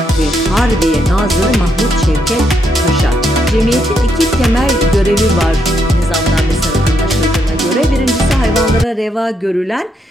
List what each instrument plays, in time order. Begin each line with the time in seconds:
Already playing: analog synth pad D6
0.09 analog synth bass E1, synth pluck E3 G3 B3 D4 E4 G4 B4 E5, analog synth pad B4 E5, kick, closed hi-hat, crash, shekere
0.21 synth pluck E3 G3 B3 D4 G4, closed hi-hat
0.33 synth pluck E4 E5, open hi-hat, ride, shekere
0.45 analog synth bass E1, synth pluck E3 G3 B3 D4 E4 G4 E5, closed hi-hat, shekere
0.58 synth pluck E3 E4, kick, clap, closed hi-hat, shekere
0.70 analog synth bass D1, synth pluck E3 G3 B3 D4 G4 B4 B5, closed hi-hat, shekere
0.82 synth pluck B4 E5 E6, open hi-hat, ride, shekere
0.94 analog synth bass E1, synth pluck E3 G3 B3 D4 B4, closed hi-hat, shekere
1.06 synth pluck E3 G3 B3 D4 F#4 G4 F#5, kick, closed hi-hat, shekere
1.18 synth pluck E3 G3 B3 D4 E4 B4 E5, closed hi-hat
1.30 analog synth bass E1, synth pluck E4 E5, open hi-hat, ride, shekere
1.42 synth pluck E3 G3 B3 D4 G4 E5 E6, closed hi-hat, shekere
1.54 synth pluck E3 G3 D4 E4 F#4 G4 E5, kick, clap, closed hi-hat, shekere
1.66 analog synth bass E1, closed hi-hat, shekere
1.78 synth pluck E3 G3 B3 D4 E4 G4 E5, open hi-hat, ride, shekere
1.90 synth pluck E4 E5, closed hi-hat, shekere
2.03 analog synth bass D2, synth pluck D3 E3 B3 D4 E4 F#4, analog synth pad D5 F#5, kick, closed hi-hat, shekere
2.15 synth pluck D3 B3 D4 F#4 B4 B5, closed hi-hat
2.27 synth pluck E5 E6, open hi-hat, ride, shekere
2.39 analog synth bass D2, synth pluck D3 B3 D4 F#4, closed hi-hat, shekere
2.51 synth pluck F#4 F#5, kick, clap, closed hi-hat, shekere
2.63 analog synth bass D2, synth pluck D3 B3 D4 E4 F#4 E5, closed hi-hat, shekere
2.75 synth pluck E4 E5, open hi-hat, ride, shekere
2.87 analog synth bass D2, synth pluck D3 B3 D4 B4 E5 E6, closed hi-hat, shekere
3.00 synth pluck D3 B3 D4 E4 F#4 E5, kick, closed hi-hat, shekere
3.12 synth pluck D3 B3 D4 B4, closed hi-hat
3.23 analog synth bass D2, synth pluck E4 E5, open hi-hat, ride, shekere
3.36 synth pluck D3 B3 D4 E4 F#4 E5, closed hi-hat, shekere
3.48 synth pluck D3 E3 B3 D4 E4 B4, kick, clap, closed hi-hat, shekere
3.60 analog synth bass D2, synth pluck B4 B5, closed hi-hat, shekere
3.72 synth pluck E3 B3 D4 F#4 E5 E6, open hi-hat, ride, shekere
3.84 closed hi-hat, shekere
3.96 analog synth bass E1, synth pluck E3 G3 B3 D4 F#4 G4 B4 F#5, analog synth pad E5, kick, closed hi-hat, shekere
4.08 synth pluck E3 G3 B3 D4 E4 G4 E5, closed hi-hat
4.20 synth pluck E4 E5, open hi-hat, ride, shekere
4.33 analog synth bass E1, synth pluck E3 G3 B3 D4 G4 E5 E6, closed hi-hat, shekere
4.44 synth pluck E4 E5, kick, clap, closed hi-hat, shekere
4.57 analog synth bass D1, synth pluck E3 G3 B3 D4 G4, closed hi-hat, shekere
4.69 synth pluck E4 B4 E5, open hi-hat, ride, shekere
4.81 analog synth bass E1, synth pluck E3 G3 B3 D4 E4 B4 E5, closed hi-hat, shekere
4.93 synth pluck E3 G3 B3 D4 E4 G4, kick, closed hi-hat, shekere
5.05 synth pluck E3 G3 B3 D4 B4 B5, closed hi-hat
5.17 analog synth bass E1, synth pluck E5 E6, open hi-hat, ride, shekere
5.29 synth pluck E3 G3 B3 D4 G4, closed hi-hat, shekere
5.41 synth pluck E3 G3 B3 F#4 G4 F#5, kick, clap, closed hi-hat, shekere
5.54 analog synth bass E1, synth pluck E4 E5, closed hi-hat, shekere
5.66 synth pluck E3 G3 B3 D4 E4 G4 E5, open hi-hat, ride, shekere
5.77 synth pluck E5 E6, closed hi-hat, shekere
5.90 analog synth bass G1, synth pluck G2 G3 B3 D4 E4 E5, analog synth pad D5, kick, closed hi-hat, shekere
6.02 synth pluck G2 G3 B3 D4, closed hi-hat
6.14 synth pluck E4 E5, open hi-hat, ride, shekere
6.26 analog synth bass G1, synth pluck G2 G3 B3 D4 E4 E5, closed hi-hat, shekere
6.38 synth pluck E3 E4 F#4, kick, clap, closed hi-hat, shekere
6.50 analog synth bass D1, synth pluck G2 G3 B3 D4 B4 B5, closed hi-hat, shekere
6.62 synth pluck E5 E6, open hi-hat, ride, shekere
6.74 analog synth bass G1, synth pluck G2 G3 B3 G4, closed hi-hat, shekere
6.87 synth pluck G2 G3 B3 D4 E4 F#4 F#5, kick, closed hi-hat, shekere
6.99 synth pluck G2 G3 B3 E4 G4 E5, closed hi-hat
7.11 analog synth bass G1, synth pluck G2 G3 B3 D4 E4 E5, clap, open hi-hat, ride, shekere
7.23 synth pluck E4 E5, closed hi-hat, shekere
7.34 synth pluck G2 G3 B3 E4 A4 A5, kick, clap, closed hi-hat, shekere
7.47 analog synth bass D1, synth pluck G2 G3 B3 E4, closed hi-hat, shekere
7.59 synth pluck G3 B3 D4 B4, open hi-hat, ride, shekere
7.71 synth pluck B3 B4, closed hi-hat, shekere
7.83 analog synth bass E1, synth pluck E3 G3 B3 D4 E4 G4 B4 E5, analog synth pad B4 E5 G5 D6, kick, closed hi-hat, shekere
7.95 synth pluck E3 G3 B3 D4 G4, closed hi-hat
8.08 synth pluck E4 E5, open hi-hat, ride, shekere
8.19 analog synth bass E1, synth pluck E3 G3 B3 D4 E4 G4 E5, closed hi-hat, shekere
8.32 synth pluck E3 E4, kick, clap, closed hi-hat, shekere
8.44 analog synth bass D1, synth pluck E3 G3 B3 D4 E4 G4 E5, closed hi-hat, shekere
8.56 synth pluck B4 E5 E6, open hi-hat, ride, shekere
8.67 analog synth bass E1, synth pluck E3 G3 B3 D4 B4, closed hi-hat, shekere
8.80 synth pluck E3 G3 B3 D4 F#4 G4 F#5, kick, closed hi-hat, shekere